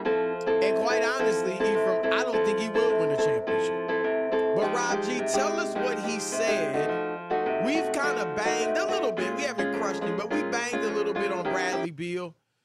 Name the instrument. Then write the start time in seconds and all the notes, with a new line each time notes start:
nylon-string guitar
0.05 F3 C4 E4 A4
0.46 C4 E4 A4
0.62 C3
0.89 C4 E4 A4
1.19 F3 C4 E4 A4
1.60 C4 E4 A4
1.75 C3
2.03 C4 E4 A4
2.33 F3 C4 E4 A4
2.74 C4 E4 A4
2.90 C3
3.18 C4 E4 A4
3.47 F3 C4 E4 A4
3.88 C4 E4 A4
4.04 C3
4.32 C4 E4 A4
4.61 F3 G#3 D#4 G4
4.89 G#3 D#4 G4
5.18 C3
5.33 G#3 D#4 G4
5.75 F3 G#3 D#4 G4
6.03 G#3 D#4 G4
6.32 C3
6.47 G#3 D#4 G4
6.73 A3 D#4 F#4
6.88 F3
7.30 A3 D#4 F#4
7.46 C3
7.74 A3 D#4 F#4
8.03 F3 A3 D#4 F#4
8.44 A3 D#4 F#4
8.60 C3
8.88 A3 D#4 F#4
9.17 A#2 G#3 C#4 F4
9.58 G#3 C#4 F4
9.73 F2
10.01 G#3 C#4 F4
10.30 A#2 G#3 C#4 F4
10.72 G#3 C#4 F4
10.88 F2
11.15 G#3 C#4 F4
11.45 D#3 C#4 E4 G4
11.72 C#4 E4 G4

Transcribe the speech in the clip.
And quite honestly, Ephraim, I don't think he will win a championship. But Rob G, tell us what he said. We've kind of banged a little bit. We haven't crushed him, but we banged a little bit on Bradley Beal